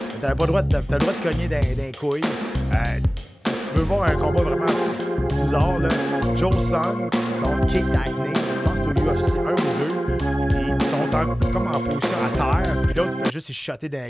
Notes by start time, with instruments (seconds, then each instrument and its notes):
0.10 closed hi-hat
0.28 fingered electric bass C2
0.40 fingered electric bass C#2, closed hi-hat
0.71 kick, closed hi-hat
0.89 fingered electric bass C2
1.01 snare, clap, closed hi-hat
1.32 fingered electric bass A#1, closed hi-hat
1.62 kick, closed hi-hat
1.94 closed hi-hat
2.11 closed hi-hat
2.23 snare, clap, closed hi-hat
2.42 snare
2.55 fingered electric bass C2, closed hi-hat
2.73 kick
2.85 closed hi-hat
3.04 kick
3.17 closed hi-hat
3.46 snare, clap, closed hi-hat
3.76 fingered electric bass G1, kick, snare, closed hi-hat
4.06 fingered electric bass F1, tonewheel organ F3 F4 G4 G#4 C5, kick, closed hi-hat
4.38 kick, closed hi-hat
4.68 snare, clap, closed hi-hat
4.87 snare
4.98 tonewheel organ F3 F4 G4 G#4 C5, closed hi-hat
5.18 fingered electric bass C2
5.30 fingered electric bass C#2, tonewheel organ C#3 C#4 F4 G#4 G#5, closed hi-hat
5.61 kick, closed hi-hat
5.79 fingered electric bass C2
5.91 snare, clap, closed hi-hat
6.21 fingered electric bass A#1, tonewheel organ A#2 A#3 F4 C5 C#5, closed hi-hat
6.50 tonewheel organ A#2 A#3 F4 C5 C#5, kick, closed hi-hat
6.84 closed hi-hat
7.13 tonewheel organ A#2 A#3 F4 C5 C#5, snare, clap, closed hi-hat
7.44 fingered electric bass C2, tonewheel organ C3 G3 E4 C5 G5, closed hi-hat
7.63 kick
7.75 closed hi-hat
7.94 kick
8.05 tonewheel organ C3 G3 E4 C5 G5, closed hi-hat
8.35 snare, clap, closed hi-hat
8.66 fingered electric bass G1, kick, closed hi-hat
8.96 fingered electric bass F1, tonewheel organ F3 F4 G4 G#4 C5, kick, closed hi-hat
9.27 kick, closed hi-hat
9.58 snare, clap, closed hi-hat
9.76 snare
9.88 tonewheel organ F3 F4 G4 G#4 C5, closed hi-hat
10.08 fingered electric bass C2
10.20 fingered electric bass C#2, tonewheel organ C#3 C#4 F4 G#4 G#5, closed hi-hat
10.50 kick, closed hi-hat
10.69 fingered electric bass C2
10.81 snare, clap, closed hi-hat
11.11 fingered electric bass A#1, tonewheel organ A#2 A#3 F4 C5 C#5, closed hi-hat
11.40 tonewheel organ A#2 A#3 F4 C5 C#5, kick, closed hi-hat
11.73 closed hi-hat
11.91 closed hi-hat
12.03 tonewheel organ A#2 A#3 F4 C5 C#5, snare, clap, closed hi-hat
12.21 snare
12.34 fingered electric bass C2, tonewheel organ C3 G3 E4 C5 G5, closed hi-hat
12.53 kick
12.64 closed hi-hat
12.84 kick
12.95 tonewheel organ C3 G3 E4 C5 G5, closed hi-hat
13.25 snare, clap, closed hi-hat